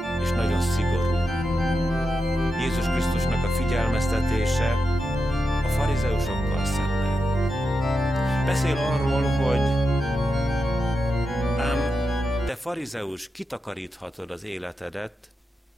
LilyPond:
<<
  \new Staff \with { instrumentName = "Pipe organ" } { \time 4/4 \key f \major \tempo 4 = 96 a''16 c''16 f''16 a''16 c''16 a''16 c''16 f'16 g''16 c''16 g''16 c''16 g'16 g''16 c''16 g'16 | a''16 c''16 f''16 a''16 c''16 a''16 c''16 f'16 a''16 c''16 f''16 a''16 c''16 a''16 c''16 f'16 | \key g \dorian a''16 c''16 f''16 a''16 c''16 a''16 c''16 f'16 bes''16 bes'16 f''16 bes''16 bes'16 bes''16 bes'16 f'16 | a''16 bes'16 e''16 a''16 bes'16 a''16 bes'16 e'16 aes''16 des''16 f''16 aes''16 des''16 aes''16 des''16 f'16 |
g''16 des''16 f''16 g''16 des''16 g''16 des''16 f'16 gis''16 d''16 f''16 gis''16 d''16 gis''16 d''16 f'16 | }
  \new Staff \with { instrumentName = "Pipe organ" } { \clef bass \time 4/4 \key f \major << { f,8 c'8 c8 r8 e,8 c'8 e8 r8 | f,8 c'8 c8 r8 c8 c'8 c8 r8 | \key g \dorian d,8 d'8 a,8 r8 g,8 d'8 d8 r8 | c8 d'8 g8 r8 des8 des'8 aes8 r8 |
bes,8 des'8 f8 r8 b,8 d'8 b8 r8 | } \\ { f,,2 e,,2 | f,,1 | d,,2 g,,2 | c,2 des,2 |
bes,,2 b,,2 | } >> }
>>